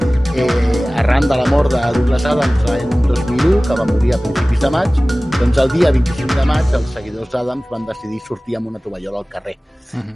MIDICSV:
0, 0, Header, 1, 6, 480
1, 0, Start_track
1, 0, Tempo, 483871
1, 972, Time_signature, 4, 2, 24, 8
1, 9737, End_track
2, 0, Start_track
2, 0, Title_t, "Ambient pad"
2, 0, Program_c, 0, 92
2, 0, Note_on_c, 0, 71, 75
2, 0, Note_on_c, 0, 78, 80
2, 0, Note_on_c, 0, 81, 73
2, 6477, Note_off_c, 0, 71, 0
2, 6489, Note_on_c, 0, 71, 76
2, 6492, Note_off_c, 0, 78, 0
2, 6493, Note_off_c, 0, 81, 0
2, 6566, Note_on_c, 0, 78, 76
2, 6878, Note_on_c, 0, 83, 78
2, 8371, Note_off_c, 0, 71, 0
2, 8373, Note_off_c, 0, 78, 0
2, 8613, Note_off_c, 0, 83, 0
2, 9737, End_track
3, 0, Start_track
3, 0, Title_t, "Synth stab"
3, 0, Program_c, 1, 62
3, 12, Note_on_c, 1, 59, 91
3, 12, Note_on_c, 1, 66, 83
3, 12, Note_on_c, 1, 71, 102
3, 117, Note_off_c, 1, 59, 0
3, 117, Note_off_c, 1, 66, 0
3, 117, Note_off_c, 1, 71, 0
3, 374, Note_on_c, 1, 59, 98
3, 374, Note_on_c, 1, 66, 86
3, 374, Note_on_c, 1, 76, 104
3, 538, Note_off_c, 1, 59, 0
3, 538, Note_off_c, 1, 66, 0
3, 538, Note_off_c, 1, 76, 0
3, 732, Note_on_c, 1, 59, 92
3, 732, Note_on_c, 1, 66, 86
3, 732, Note_on_c, 1, 71, 105
3, 899, Note_off_c, 1, 59, 0
3, 899, Note_off_c, 1, 66, 0
3, 899, Note_off_c, 1, 71, 0
3, 1212, Note_on_c, 1, 59, 84
3, 1213, Note_on_c, 1, 66, 78
3, 1213, Note_on_c, 1, 71, 92
3, 1317, Note_off_c, 1, 59, 0
3, 1317, Note_off_c, 1, 66, 0
3, 1317, Note_off_c, 1, 71, 0
3, 1573, Note_on_c, 1, 59, 81
3, 1574, Note_on_c, 1, 66, 77
3, 1574, Note_on_c, 1, 71, 90
3, 1738, Note_off_c, 1, 59, 0
3, 1738, Note_off_c, 1, 66, 0
3, 1738, Note_off_c, 1, 71, 0
3, 1931, Note_on_c, 1, 59, 92
3, 1931, Note_on_c, 1, 66, 87
3, 1932, Note_on_c, 1, 71, 100
3, 2036, Note_off_c, 1, 59, 0
3, 2036, Note_off_c, 1, 66, 0
3, 2036, Note_off_c, 1, 71, 0
3, 2294, Note_on_c, 1, 66, 88
3, 2294, Note_on_c, 1, 76, 108
3, 2295, Note_on_c, 1, 59, 96
3, 2458, Note_off_c, 1, 66, 0
3, 2458, Note_off_c, 1, 76, 0
3, 2459, Note_off_c, 1, 59, 0
3, 2652, Note_on_c, 1, 59, 93
3, 2652, Note_on_c, 1, 66, 88
3, 2652, Note_on_c, 1, 71, 103
3, 2819, Note_off_c, 1, 59, 0
3, 2819, Note_off_c, 1, 66, 0
3, 2819, Note_off_c, 1, 71, 0
3, 3132, Note_on_c, 1, 59, 84
3, 3132, Note_on_c, 1, 66, 77
3, 3132, Note_on_c, 1, 71, 93
3, 3237, Note_off_c, 1, 59, 0
3, 3237, Note_off_c, 1, 66, 0
3, 3237, Note_off_c, 1, 71, 0
3, 3494, Note_on_c, 1, 59, 81
3, 3494, Note_on_c, 1, 66, 77
3, 3494, Note_on_c, 1, 71, 91
3, 3658, Note_off_c, 1, 59, 0
3, 3658, Note_off_c, 1, 66, 0
3, 3658, Note_off_c, 1, 71, 0
3, 3852, Note_on_c, 1, 59, 93
3, 3852, Note_on_c, 1, 66, 84
3, 3852, Note_on_c, 1, 71, 100
3, 3957, Note_off_c, 1, 59, 0
3, 3957, Note_off_c, 1, 66, 0
3, 3957, Note_off_c, 1, 71, 0
3, 4213, Note_on_c, 1, 59, 94
3, 4213, Note_on_c, 1, 66, 87
3, 4213, Note_on_c, 1, 76, 104
3, 4378, Note_off_c, 1, 59, 0
3, 4378, Note_off_c, 1, 66, 0
3, 4378, Note_off_c, 1, 76, 0
3, 4572, Note_on_c, 1, 59, 94
3, 4572, Note_on_c, 1, 66, 84
3, 4572, Note_on_c, 1, 71, 106
3, 4738, Note_off_c, 1, 59, 0
3, 4738, Note_off_c, 1, 71, 0
3, 4739, Note_off_c, 1, 66, 0
3, 5052, Note_on_c, 1, 59, 85
3, 5052, Note_on_c, 1, 66, 76
3, 5053, Note_on_c, 1, 71, 92
3, 5157, Note_off_c, 1, 59, 0
3, 5157, Note_off_c, 1, 66, 0
3, 5157, Note_off_c, 1, 71, 0
3, 5413, Note_on_c, 1, 59, 83
3, 5413, Note_on_c, 1, 66, 75
3, 5413, Note_on_c, 1, 71, 89
3, 5578, Note_off_c, 1, 59, 0
3, 5578, Note_off_c, 1, 66, 0
3, 5578, Note_off_c, 1, 71, 0
3, 5771, Note_on_c, 1, 59, 93
3, 5771, Note_on_c, 1, 66, 84
3, 5772, Note_on_c, 1, 71, 100
3, 5877, Note_off_c, 1, 59, 0
3, 5877, Note_off_c, 1, 66, 0
3, 5877, Note_off_c, 1, 71, 0
3, 6132, Note_on_c, 1, 74, 90
3, 6133, Note_on_c, 1, 59, 83
3, 6133, Note_on_c, 1, 66, 73
3, 6297, Note_off_c, 1, 74, 0
3, 6298, Note_off_c, 1, 59, 0
3, 6298, Note_off_c, 1, 66, 0
3, 6491, Note_on_c, 1, 59, 88
3, 6491, Note_on_c, 1, 66, 82
3, 6491, Note_on_c, 1, 71, 96
3, 6671, Note_off_c, 1, 59, 0
3, 6671, Note_off_c, 1, 66, 0
3, 6671, Note_off_c, 1, 71, 0
3, 9737, End_track
4, 0, Start_track
4, 0, Title_t, "Analog synth pad"
4, 0, Program_c, 2, 89
4, 0, Note_on_c, 2, 47, 80
4, 0, Note_on_c, 2, 54, 72
4, 0, Note_on_c, 2, 69, 88
4, 6452, Note_off_c, 2, 69, 0
4, 6453, Note_off_c, 2, 47, 0
4, 6454, Note_off_c, 2, 54, 0
4, 6490, Note_on_c, 2, 66, 82
4, 6491, Note_on_c, 2, 47, 75
4, 6491, Note_on_c, 2, 54, 67
4, 6714, Note_off_c, 2, 47, 0
4, 6714, Note_off_c, 2, 66, 0
4, 6715, Note_off_c, 2, 54, 0
4, 9737, End_track
5, 0, Start_track
5, 0, Title_t, "Acid bass"
5, 0, Program_c, 3, 38
5, 11, Note_on_c, 3, 47, 81
5, 112, Note_off_c, 3, 47, 0
5, 134, Note_on_c, 3, 47, 101
5, 173, Note_off_c, 3, 47, 0
5, 253, Note_on_c, 3, 52, 100
5, 319, Note_off_c, 3, 52, 0
5, 374, Note_on_c, 3, 47, 104
5, 439, Note_off_c, 3, 47, 0
5, 492, Note_on_c, 3, 52, 106
5, 532, Note_off_c, 3, 52, 0
5, 613, Note_on_c, 3, 59, 98
5, 853, Note_on_c, 3, 50, 75
5, 868, Note_off_c, 3, 59, 0
5, 971, Note_on_c, 3, 47, 84
5, 986, Note_off_c, 3, 50, 0
5, 1039, Note_off_c, 3, 47, 0
5, 1093, Note_on_c, 3, 45, 78
5, 1211, Note_on_c, 3, 59, 79
5, 1226, Note_off_c, 3, 45, 0
5, 1252, Note_off_c, 3, 59, 0
5, 1334, Note_on_c, 3, 47, 75
5, 1399, Note_off_c, 3, 47, 0
5, 1452, Note_on_c, 3, 47, 85
5, 1552, Note_off_c, 3, 47, 0
5, 1572, Note_on_c, 3, 47, 105
5, 1612, Note_off_c, 3, 47, 0
5, 1690, Note_on_c, 3, 52, 100
5, 1758, Note_off_c, 3, 52, 0
5, 1812, Note_on_c, 3, 47, 101
5, 1878, Note_off_c, 3, 47, 0
5, 1930, Note_on_c, 3, 52, 102
5, 1971, Note_off_c, 3, 52, 0
5, 2053, Note_on_c, 3, 59, 102
5, 2293, Note_on_c, 3, 50, 77
5, 2308, Note_off_c, 3, 59, 0
5, 2411, Note_on_c, 3, 47, 86
5, 2426, Note_off_c, 3, 50, 0
5, 2478, Note_off_c, 3, 47, 0
5, 2533, Note_on_c, 3, 45, 76
5, 2650, Note_on_c, 3, 59, 79
5, 2665, Note_off_c, 3, 45, 0
5, 2691, Note_off_c, 3, 59, 0
5, 2772, Note_on_c, 3, 47, 76
5, 2838, Note_off_c, 3, 47, 0
5, 2891, Note_on_c, 3, 47, 82
5, 2992, Note_off_c, 3, 47, 0
5, 3013, Note_on_c, 3, 47, 103
5, 3053, Note_off_c, 3, 47, 0
5, 3131, Note_on_c, 3, 52, 106
5, 3198, Note_off_c, 3, 52, 0
5, 3252, Note_on_c, 3, 47, 100
5, 3318, Note_off_c, 3, 47, 0
5, 3372, Note_on_c, 3, 52, 104
5, 3412, Note_off_c, 3, 52, 0
5, 3494, Note_on_c, 3, 59, 103
5, 3733, Note_on_c, 3, 50, 78
5, 3748, Note_off_c, 3, 59, 0
5, 3852, Note_on_c, 3, 47, 84
5, 3867, Note_off_c, 3, 50, 0
5, 3919, Note_off_c, 3, 47, 0
5, 3974, Note_on_c, 3, 45, 77
5, 4093, Note_on_c, 3, 59, 76
5, 4108, Note_off_c, 3, 45, 0
5, 4133, Note_off_c, 3, 59, 0
5, 4214, Note_on_c, 3, 47, 76
5, 4279, Note_off_c, 3, 47, 0
5, 4333, Note_on_c, 3, 47, 85
5, 4433, Note_off_c, 3, 47, 0
5, 4454, Note_on_c, 3, 47, 101
5, 4493, Note_off_c, 3, 47, 0
5, 4573, Note_on_c, 3, 52, 100
5, 4639, Note_off_c, 3, 52, 0
5, 4694, Note_on_c, 3, 47, 100
5, 4759, Note_off_c, 3, 47, 0
5, 4813, Note_on_c, 3, 52, 100
5, 4853, Note_off_c, 3, 52, 0
5, 4935, Note_on_c, 3, 59, 104
5, 5173, Note_on_c, 3, 50, 78
5, 5188, Note_off_c, 3, 59, 0
5, 5292, Note_on_c, 3, 47, 85
5, 5306, Note_off_c, 3, 50, 0
5, 5359, Note_off_c, 3, 47, 0
5, 5414, Note_on_c, 3, 45, 79
5, 5532, Note_on_c, 3, 59, 78
5, 5547, Note_off_c, 3, 45, 0
5, 5572, Note_off_c, 3, 59, 0
5, 5654, Note_on_c, 3, 47, 76
5, 5719, Note_off_c, 3, 47, 0
5, 5773, Note_on_c, 3, 47, 85
5, 5873, Note_off_c, 3, 47, 0
5, 5894, Note_on_c, 3, 47, 101
5, 5933, Note_off_c, 3, 47, 0
5, 6014, Note_on_c, 3, 52, 101
5, 6080, Note_off_c, 3, 52, 0
5, 6134, Note_on_c, 3, 47, 102
5, 6199, Note_off_c, 3, 47, 0
5, 6252, Note_on_c, 3, 52, 102
5, 6292, Note_off_c, 3, 52, 0
5, 6374, Note_on_c, 3, 59, 100
5, 6487, Note_off_c, 3, 59, 0
5, 6493, Note_on_c, 3, 47, 92
5, 6716, Note_off_c, 3, 47, 0
5, 9737, End_track
6, 0, Start_track
6, 0, Title_t, "Drums"
6, 12, Note_on_c, 9, 42, 50
6, 12, Note_on_c, 9, 63, 59
6, 13, Note_on_c, 9, 36, 120
6, 111, Note_off_c, 9, 42, 0
6, 111, Note_off_c, 9, 63, 0
6, 112, Note_off_c, 9, 36, 0
6, 133, Note_on_c, 9, 42, 25
6, 233, Note_off_c, 9, 42, 0
6, 251, Note_on_c, 9, 46, 104
6, 350, Note_off_c, 9, 46, 0
6, 373, Note_on_c, 9, 42, 50
6, 373, Note_on_c, 9, 63, 38
6, 473, Note_off_c, 9, 42, 0
6, 473, Note_off_c, 9, 63, 0
6, 492, Note_on_c, 9, 39, 116
6, 492, Note_on_c, 9, 42, 52
6, 493, Note_on_c, 9, 36, 117
6, 591, Note_off_c, 9, 42, 0
6, 592, Note_off_c, 9, 36, 0
6, 592, Note_off_c, 9, 39, 0
6, 613, Note_on_c, 9, 42, 25
6, 712, Note_off_c, 9, 42, 0
6, 732, Note_on_c, 9, 46, 104
6, 732, Note_on_c, 9, 63, 60
6, 831, Note_off_c, 9, 46, 0
6, 831, Note_off_c, 9, 63, 0
6, 852, Note_on_c, 9, 42, 51
6, 951, Note_off_c, 9, 42, 0
6, 971, Note_on_c, 9, 42, 51
6, 973, Note_on_c, 9, 36, 115
6, 1070, Note_off_c, 9, 42, 0
6, 1072, Note_off_c, 9, 36, 0
6, 1092, Note_on_c, 9, 42, 26
6, 1092, Note_on_c, 9, 63, 55
6, 1191, Note_off_c, 9, 42, 0
6, 1191, Note_off_c, 9, 63, 0
6, 1211, Note_on_c, 9, 46, 103
6, 1211, Note_on_c, 9, 76, 91
6, 1310, Note_off_c, 9, 46, 0
6, 1310, Note_off_c, 9, 76, 0
6, 1333, Note_on_c, 9, 42, 51
6, 1432, Note_off_c, 9, 42, 0
6, 1451, Note_on_c, 9, 42, 50
6, 1451, Note_on_c, 9, 63, 39
6, 1452, Note_on_c, 9, 36, 113
6, 1452, Note_on_c, 9, 39, 109
6, 1551, Note_off_c, 9, 39, 0
6, 1551, Note_off_c, 9, 42, 0
6, 1551, Note_off_c, 9, 63, 0
6, 1552, Note_off_c, 9, 36, 0
6, 1574, Note_on_c, 9, 42, 26
6, 1673, Note_off_c, 9, 42, 0
6, 1692, Note_on_c, 9, 46, 105
6, 1791, Note_off_c, 9, 46, 0
6, 1814, Note_on_c, 9, 42, 51
6, 1814, Note_on_c, 9, 76, 85
6, 1913, Note_off_c, 9, 42, 0
6, 1913, Note_off_c, 9, 76, 0
6, 1932, Note_on_c, 9, 39, 58
6, 1932, Note_on_c, 9, 42, 51
6, 1932, Note_on_c, 9, 63, 58
6, 1933, Note_on_c, 9, 36, 114
6, 2031, Note_off_c, 9, 39, 0
6, 2031, Note_off_c, 9, 42, 0
6, 2031, Note_off_c, 9, 63, 0
6, 2032, Note_off_c, 9, 36, 0
6, 2053, Note_on_c, 9, 42, 26
6, 2152, Note_off_c, 9, 42, 0
6, 2172, Note_on_c, 9, 46, 99
6, 2271, Note_off_c, 9, 46, 0
6, 2294, Note_on_c, 9, 42, 51
6, 2294, Note_on_c, 9, 63, 38
6, 2393, Note_off_c, 9, 42, 0
6, 2393, Note_off_c, 9, 63, 0
6, 2412, Note_on_c, 9, 42, 53
6, 2413, Note_on_c, 9, 36, 113
6, 2413, Note_on_c, 9, 39, 117
6, 2511, Note_off_c, 9, 42, 0
6, 2512, Note_off_c, 9, 36, 0
6, 2512, Note_off_c, 9, 39, 0
6, 2534, Note_on_c, 9, 42, 26
6, 2633, Note_off_c, 9, 42, 0
6, 2652, Note_on_c, 9, 46, 104
6, 2652, Note_on_c, 9, 63, 58
6, 2751, Note_off_c, 9, 46, 0
6, 2751, Note_off_c, 9, 63, 0
6, 2773, Note_on_c, 9, 42, 53
6, 2872, Note_off_c, 9, 42, 0
6, 2891, Note_on_c, 9, 42, 53
6, 2892, Note_on_c, 9, 36, 114
6, 2990, Note_off_c, 9, 42, 0
6, 2991, Note_off_c, 9, 36, 0
6, 3013, Note_on_c, 9, 42, 27
6, 3013, Note_on_c, 9, 63, 55
6, 3112, Note_off_c, 9, 42, 0
6, 3112, Note_off_c, 9, 63, 0
6, 3132, Note_on_c, 9, 46, 102
6, 3231, Note_off_c, 9, 46, 0
6, 3253, Note_on_c, 9, 42, 54
6, 3352, Note_off_c, 9, 42, 0
6, 3371, Note_on_c, 9, 42, 53
6, 3371, Note_on_c, 9, 63, 37
6, 3372, Note_on_c, 9, 36, 113
6, 3372, Note_on_c, 9, 39, 114
6, 3471, Note_off_c, 9, 36, 0
6, 3471, Note_off_c, 9, 39, 0
6, 3471, Note_off_c, 9, 42, 0
6, 3471, Note_off_c, 9, 63, 0
6, 3493, Note_on_c, 9, 42, 28
6, 3593, Note_off_c, 9, 42, 0
6, 3612, Note_on_c, 9, 46, 101
6, 3711, Note_off_c, 9, 46, 0
6, 3734, Note_on_c, 9, 42, 54
6, 3734, Note_on_c, 9, 76, 81
6, 3833, Note_off_c, 9, 42, 0
6, 3833, Note_off_c, 9, 76, 0
6, 3852, Note_on_c, 9, 36, 112
6, 3852, Note_on_c, 9, 42, 54
6, 3852, Note_on_c, 9, 63, 56
6, 3951, Note_off_c, 9, 36, 0
6, 3951, Note_off_c, 9, 42, 0
6, 3951, Note_off_c, 9, 63, 0
6, 3973, Note_on_c, 9, 42, 27
6, 4072, Note_off_c, 9, 42, 0
6, 4091, Note_on_c, 9, 46, 99
6, 4190, Note_off_c, 9, 46, 0
6, 4213, Note_on_c, 9, 42, 55
6, 4213, Note_on_c, 9, 63, 37
6, 4312, Note_off_c, 9, 42, 0
6, 4312, Note_off_c, 9, 63, 0
6, 4331, Note_on_c, 9, 42, 56
6, 4332, Note_on_c, 9, 36, 113
6, 4332, Note_on_c, 9, 39, 118
6, 4431, Note_off_c, 9, 36, 0
6, 4431, Note_off_c, 9, 39, 0
6, 4431, Note_off_c, 9, 42, 0
6, 4454, Note_on_c, 9, 42, 27
6, 4553, Note_off_c, 9, 42, 0
6, 4572, Note_on_c, 9, 46, 102
6, 4572, Note_on_c, 9, 63, 59
6, 4672, Note_off_c, 9, 46, 0
6, 4672, Note_off_c, 9, 63, 0
6, 4694, Note_on_c, 9, 42, 56
6, 4793, Note_off_c, 9, 42, 0
6, 4812, Note_on_c, 9, 36, 114
6, 4812, Note_on_c, 9, 42, 53
6, 4911, Note_off_c, 9, 36, 0
6, 4911, Note_off_c, 9, 42, 0
6, 4934, Note_on_c, 9, 42, 27
6, 4934, Note_on_c, 9, 63, 57
6, 5033, Note_off_c, 9, 42, 0
6, 5033, Note_off_c, 9, 63, 0
6, 5052, Note_on_c, 9, 46, 107
6, 5052, Note_on_c, 9, 76, 84
6, 5151, Note_off_c, 9, 46, 0
6, 5151, Note_off_c, 9, 76, 0
6, 5174, Note_on_c, 9, 42, 55
6, 5273, Note_off_c, 9, 42, 0
6, 5292, Note_on_c, 9, 36, 117
6, 5292, Note_on_c, 9, 42, 54
6, 5292, Note_on_c, 9, 63, 38
6, 5293, Note_on_c, 9, 39, 120
6, 5391, Note_off_c, 9, 36, 0
6, 5391, Note_off_c, 9, 42, 0
6, 5391, Note_off_c, 9, 63, 0
6, 5392, Note_off_c, 9, 39, 0
6, 5413, Note_on_c, 9, 42, 28
6, 5512, Note_off_c, 9, 42, 0
6, 5531, Note_on_c, 9, 46, 103
6, 5531, Note_on_c, 9, 76, 85
6, 5630, Note_off_c, 9, 46, 0
6, 5630, Note_off_c, 9, 76, 0
6, 5652, Note_on_c, 9, 42, 56
6, 5652, Note_on_c, 9, 76, 77
6, 5751, Note_off_c, 9, 42, 0
6, 5751, Note_off_c, 9, 76, 0
6, 5771, Note_on_c, 9, 39, 62
6, 5771, Note_on_c, 9, 42, 56
6, 5771, Note_on_c, 9, 63, 59
6, 5772, Note_on_c, 9, 36, 114
6, 5870, Note_off_c, 9, 42, 0
6, 5870, Note_off_c, 9, 63, 0
6, 5871, Note_off_c, 9, 36, 0
6, 5871, Note_off_c, 9, 39, 0
6, 5892, Note_on_c, 9, 42, 28
6, 5992, Note_off_c, 9, 42, 0
6, 6010, Note_on_c, 9, 46, 99
6, 6110, Note_off_c, 9, 46, 0
6, 6132, Note_on_c, 9, 42, 54
6, 6132, Note_on_c, 9, 63, 38
6, 6231, Note_off_c, 9, 42, 0
6, 6231, Note_off_c, 9, 63, 0
6, 6251, Note_on_c, 9, 42, 57
6, 6252, Note_on_c, 9, 36, 113
6, 6252, Note_on_c, 9, 39, 122
6, 6351, Note_off_c, 9, 36, 0
6, 6351, Note_off_c, 9, 39, 0
6, 6351, Note_off_c, 9, 42, 0
6, 6373, Note_on_c, 9, 42, 27
6, 6472, Note_off_c, 9, 42, 0
6, 6491, Note_on_c, 9, 49, 87
6, 6492, Note_on_c, 9, 36, 108
6, 6590, Note_off_c, 9, 49, 0
6, 6592, Note_off_c, 9, 36, 0
6, 9737, End_track
0, 0, End_of_file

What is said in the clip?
eh, arran de la mort de Douglas Adams l'any 2001, que va morir a principis de maig, doncs el dia 25 de maig els seguidors d'Adams van decidir sortir amb una tovallola al carrer. Uh -huh.